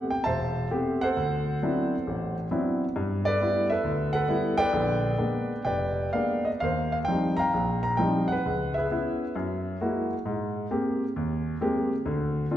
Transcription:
0.00 0.11 A3 soft
0.00 0.11 B3 soft
0.00 0.12 C4 soft
0.00 0.12 G4 medium
0.10 0.24 G5 medium
0.24 0.65 E1 medium
0.24 1.02 C5 medium
0.24 1.13 E5 medium
0.24 0.67 A5 medium
0.71 1.03 A3 medium
0.71 1.03 B3 soft
0.71 1.03 C4 soft
0.71 1.03 G4 medium
1.01 2.35 A4 medium
1.01 2.34 C5 medium
1.01 2.34 F#5 loud
1.17 1.56 D2 medium
1.63 1.94 F#3 medium
1.63 1.95 B3 soft
1.63 1.95 C4 medium
1.63 1.94 D4 soft
1.63 1.95 E4 medium
2.07 2.46 A1 medium
2.51 2.83 F#3 medium
2.51 2.83 B3 medium
2.51 2.83 C4 medium
2.51 2.84 D4 medium
2.51 2.83 E4 medium
2.96 3.35 G2 medium
3.25 3.70 A4 medium
3.25 3.70 B4 medium
3.25 3.67 D5 loud
3.41 3.72 G3 medium
3.41 3.72 A3 soft
3.41 3.73 B3 soft
3.41 3.72 E4 medium
3.70 4.13 A4 medium
3.70 4.14 B4 medium
3.70 4.11 E5 medium
3.84 4.23 D2 medium
4.13 4.70 A4 medium
4.13 4.58 B4 medium
4.13 4.60 F#5 medium
4.28 4.60 G3 medium
4.28 4.60 A3 soft
4.28 4.60 B3 medium
4.28 4.61 E4 medium
4.58 5.62 B4 medium
4.58 5.62 D5 medium
4.58 5.61 G5 loud
4.73 5.13 A#1 medium
4.73 5.13 D3 medium
5.17 5.51 G#3 soft
5.17 5.51 A#3 soft
5.17 5.52 B3 soft
5.17 5.52 D4 medium
5.64 6.07 F1 medium
5.64 6.58 B4 medium
5.64 6.59 D5 medium
5.64 6.42 G5 medium
6.13 6.48 G#3 soft
6.13 6.48 A#3 soft
6.13 6.48 B3 soft
6.13 6.49 D4 medium
6.13 6.44 F5 medium
6.45 6.50 D#5 medium
6.60 7.03 D#2 medium
6.60 7.52 A#4 medium
6.60 7.52 C5 medium
6.60 6.91 F5 medium
6.92 6.97 F5 medium
7.05 7.41 F3 soft
7.05 7.41 G3 soft
7.05 7.41 C4 soft
7.05 7.36 G5 medium
7.09 7.42 D#4 medium
7.37 8.27 F5 medium
7.37 7.96 G5 medium
7.37 7.81 A#5 medium
7.54 7.94 A#1 medium
7.83 7.98 A#5 medium
7.97 8.32 F3 medium
7.97 8.33 G3 medium
7.97 8.32 C4 soft
7.97 8.32 D#4 medium
7.97 8.27 G5 medium
8.28 8.72 F#5 medium
8.32 8.76 B4 medium
8.46 8.86 C#2 medium
8.74 10.08 G#4 medium
8.74 9.34 B4 medium
8.74 10.07 E5 medium
8.91 9.24 B3 medium
8.91 9.24 C#4 soft
8.91 9.24 E4 medium
9.36 9.75 F#2 medium
9.81 10.13 G#3 medium
9.81 10.13 A#3 medium
9.81 10.13 E4 medium
9.81 10.13 F#4 medium
10.25 10.65 G#2 medium
10.70 11.03 G#3 medium
10.70 11.03 A#3 soft
10.70 11.03 C4 medium
10.70 11.03 G4 medium
11.16 11.55 D#2 medium
11.61 11.92 G#3 medium
11.61 11.92 A#3 medium
11.61 11.92 C4 medium
11.61 11.92 G4 medium
12.05 12.45 D2 medium
12.05 12.45 D3 medium
12.51 12.56 C4 medium
12.51 12.56 D4 medium
12.51 12.56 F4 medium

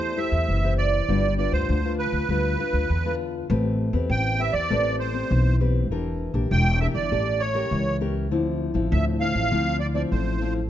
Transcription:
0.00 0.13 E2 medium
0.00 0.45 A3 medium
0.00 0.13 E4 medium
0.00 0.13 G4 medium
0.00 0.13 C5 medium
0.00 0.19 C5 medium
0.17 0.58 E4 medium
0.17 0.58 G4 medium
0.17 0.58 C5 medium
0.17 0.74 E5 medium
0.32 0.45 E2 medium
0.48 1.00 F#1 medium
0.48 1.05 E3 medium
0.64 1.04 E4 medium
0.64 1.04 G4 medium
0.64 1.04 C5 medium
0.78 1.34 D5 medium
1.09 1.47 G1 medium
1.09 1.66 G3 medium
1.09 1.26 D4 medium
1.09 1.27 F4 medium
1.09 1.27 B4 medium
1.38 1.79 D4 medium
1.38 1.79 F4 medium
1.38 1.79 B4 medium
1.38 1.52 D5 medium
1.52 1.66 D2 medium
1.52 1.95 C5 medium
1.69 2.07 D2 medium
1.69 2.26 D3 soft
1.85 2.25 D4 medium
1.85 2.25 F4 medium
1.85 2.25 B4 medium
1.99 3.15 B4 medium
2.12 2.26 D2 medium
2.29 2.55 D2 medium
2.29 2.87 G3 medium
2.29 2.55 D4 medium
2.29 2.55 F4 medium
2.29 2.55 B4 medium
2.59 2.87 D4 medium
2.59 2.87 F4 medium
2.59 2.88 B4 medium
2.73 2.86 D2 medium
2.90 3.41 E2 medium
2.90 3.47 D3 medium
3.05 3.45 D4 medium
3.05 3.46 F4 medium
3.05 3.46 B4 medium
3.50 3.88 A1 loud
3.50 4.07 A3 medium
3.50 3.90 C4 medium
3.50 3.90 G4 medium
3.50 3.90 B4 medium
3.93 4.07 E2 medium
3.93 4.34 C4 medium
3.93 4.34 G4 medium
3.93 4.35 B4 medium
4.10 4.48 A1 loud
4.10 4.67 E3 medium
4.10 4.41 G5 medium
4.39 4.65 C4 medium
4.39 4.65 G4 medium
4.39 4.65 B4 medium
4.39 4.54 E5 medium
4.53 4.67 E2 medium
4.53 4.96 D5 loud
4.70 5.22 A1 medium
4.70 5.28 A3 medium
4.70 5.11 C4 medium
4.70 5.11 G4 medium
4.70 5.11 B4 medium
4.99 5.56 C5 medium
5.14 5.55 C4 medium
5.14 5.55 G4 medium
5.31 5.91 B1 medium
5.31 5.88 E3 medium
5.60 5.86 C4 medium
5.60 5.86 G4 medium
5.60 5.86 B4 medium
5.91 6.29 E1 loud
5.91 6.48 E3 medium
5.91 6.31 D4 medium
5.91 6.31 G4 medium
5.91 6.32 A#4 medium
6.34 6.47 A#1 medium
6.34 6.75 D4 medium
6.34 6.76 G4 medium
6.34 6.76 A#4 medium
6.51 6.89 E1 loud
6.51 7.08 E3 medium
6.51 6.79 G5 loud
6.80 6.99 D4 medium
6.80 6.99 G4 medium
6.80 6.99 A#4 medium
6.80 6.87 E5 loud
6.94 7.08 G1 medium
6.94 7.42 D5 medium
7.11 7.62 A1 medium
7.11 7.68 A3 medium
7.11 7.40 C#4 medium
7.11 7.40 G4 medium
7.11 7.40 A#4 medium
7.40 7.97 C#5 medium
7.54 7.96 C#4 medium
7.54 7.96 G4 medium
7.54 7.96 A#4 medium
7.71 8.32 C#2 medium
7.71 8.29 E3 medium
8.01 8.26 C#4 medium
8.01 8.27 G4 medium
8.01 8.27 A#4 medium
8.31 8.70 D2 loud
8.31 8.89 D3 medium
8.31 8.72 F3 medium
8.31 8.72 C4 medium
8.31 8.72 E4 medium
8.74 8.88 A1 medium
8.74 9.16 F3 medium
8.74 9.16 C4 medium
8.74 9.16 E4 medium
8.91 9.30 D2 loud
8.91 9.49 A2 medium
8.91 9.05 E5 loud
9.20 9.46 F3 medium
9.20 9.46 C4 soft
9.20 9.47 E4 medium
9.20 9.77 F5 loud
9.35 9.48 A1 medium
9.51 10.03 D2 medium
9.51 10.09 D3 medium
9.51 9.80 F3 medium
9.51 9.80 C4 medium
9.51 9.80 E4 medium
9.80 9.87 D5 medium
9.94 10.36 F3 medium
9.94 10.36 C4 medium
9.94 10.36 E4 medium
9.94 10.02 D5 medium
10.12 10.69 A1 medium
10.12 10.69 A2 medium
10.12 10.54 C5 medium
10.41 10.59 F3 medium
10.41 10.59 C4 medium
10.41 10.60 E4 medium

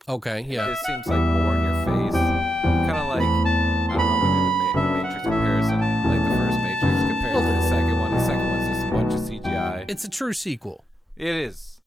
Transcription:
0.58 0.81 E5 medium
0.84 0.96 F#5 medium
1.07 1.82 E2 medium
1.07 1.83 E2 medium
1.07 1.83 E3 medium
1.07 1.82 G3 medium
1.07 1.83 B3 medium
1.07 1.83 G4 medium
1.07 1.84 E5 medium
1.86 2.08 B1 medium
1.86 2.08 B2 medium
1.86 2.08 E3 medium
1.86 2.09 G3 medium
1.86 2.08 B3 medium
1.86 2.09 G4 medium
2.12 2.34 E2 medium
2.12 2.35 E3 medium
2.12 2.35 G3 medium
2.12 2.35 C4 medium
2.12 2.35 G4 medium
2.12 2.88 G5 medium
2.63 2.86 E2 medium
2.63 2.87 E2 medium
2.63 2.86 E3 medium
2.63 2.86 G3 medium
2.63 2.86 C4 medium
2.63 2.86 G4 medium
2.93 3.16 A5 medium
3.14 3.91 E2 medium
3.14 3.91 E3 medium
3.14 3.91 A3 medium
3.14 3.91 C4 medium
3.14 3.92 A4 medium
3.20 3.43 B5 medium
3.45 3.86 A5 medium
3.89 3.96 C6 medium
3.94 4.17 E2 medium
3.94 4.17 E3 medium
3.94 4.17 A3 medium
3.94 4.17 C4 medium
3.94 4.17 A4 medium
3.94 4.71 B5 loud
4.21 4.43 F#1 medium
4.21 4.43 F#2 medium
4.21 4.43 F#3 medium
4.21 4.43 B3 medium
4.21 4.43 D4 medium
4.21 4.43 A4 medium
4.74 4.96 F#1 medium
4.74 4.96 F#2 medium
4.74 4.96 F#3 medium
4.74 4.96 B3 medium
4.74 4.96 D4 medium
4.74 4.96 A4 medium
4.74 5.02 E5 medium
5.03 5.28 F#5 medium
5.24 6.00 A1 medium
5.24 6.00 A2 medium
5.24 6.00 E3 medium
5.24 6.00 A3 medium
5.24 6.01 C#4 medium
5.24 6.02 A4 medium
5.31 5.69 E5 medium
5.68 5.80 G5 medium
5.81 8.89 A5 medium
6.04 6.26 E1 medium
6.04 6.26 E2 medium
6.04 6.26 E3 medium
6.04 6.26 A3 medium
6.04 6.26 C#4 medium
6.04 6.27 A4 medium
6.30 6.52 B1 medium
6.30 6.52 B2 medium
6.30 6.52 D#3 medium
6.30 6.52 A3 medium
6.30 6.52 B3 medium
6.30 6.52 F#4 medium
6.82 7.04 F#1 medium
6.82 7.04 F#2 medium
6.82 7.04 D#3 medium
6.82 7.05 A3 medium
6.82 7.04 B3 medium
6.82 7.04 F#4 medium
7.34 8.09 E2 medium
7.34 8.09 E3 medium
7.34 8.09 G3 soft
7.34 8.09 B3 medium
7.34 8.10 F#4 medium
8.10 8.87 B1 medium
8.10 8.88 B1 medium
8.10 8.87 B2 medium
8.10 8.86 E3 medium
8.10 8.87 G3 soft
8.10 8.88 B3 medium
8.15 8.88 F#4 medium
8.91 9.13 B1 medium
8.91 9.14 B1 medium
8.91 9.14 B2 medium
8.91 9.13 D#3 medium
8.91 9.13 A3 medium
8.91 9.14 B3 medium
8.91 9.14 F#4 medium
9.44 9.66 E2 soft
9.44 9.66 G3 soft
9.44 9.66 E4 soft
9.44 9.66 F#4 soft
9.44 9.68 G5 medium

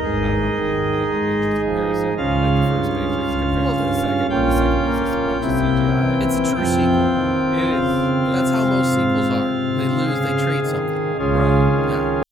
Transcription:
0.00 0.49 G#1 medium
0.00 0.49 G#2 medium
0.00 2.14 D#4 medium
0.00 2.14 G#4 medium
0.00 1.61 D#5 medium
0.58 1.03 D#3 medium
1.10 1.56 G#3 medium
1.65 2.10 F3 medium
2.18 2.63 C#2 medium
2.18 2.63 C#3 medium
2.18 4.27 C#4 medium
2.18 4.27 F4 medium
2.18 4.27 F5 medium
2.71 3.16 G2 medium
3.24 3.69 C#2 medium
3.76 4.22 G2 medium
4.30 4.77 A#1 medium
4.30 4.77 A#2 medium
4.30 5.37 C#4 medium
4.30 5.38 F4 medium
4.30 6.52 G5 loud
4.85 5.33 A#3 medium
5.41 5.90 C2 medium
5.41 5.90 C3 medium
5.41 6.53 C4 medium
5.41 6.53 E4 medium
5.99 6.48 E3 medium
6.56 7.07 F2 medium
6.56 7.06 F3 medium
6.56 10.03 C4 medium
6.56 10.03 F4 medium
6.56 7.70 G5 medium
7.15 7.65 D#3 medium
7.72 8.22 C#3 medium
7.72 10.60 F5 medium
8.30 8.80 C3 medium
8.89 9.40 G#2 medium
9.48 9.98 C3 medium
10.05 10.55 C#3 medium
10.05 11.17 G#4 medium
10.63 11.12 D#3 medium
11.19 11.68 C#2 medium
11.19 11.68 C#3 medium
11.19 12.23 C#4 soft
11.19 12.23 F4 soft
11.19 12.23 G#4 loud
11.76 12.23 D#3 medium

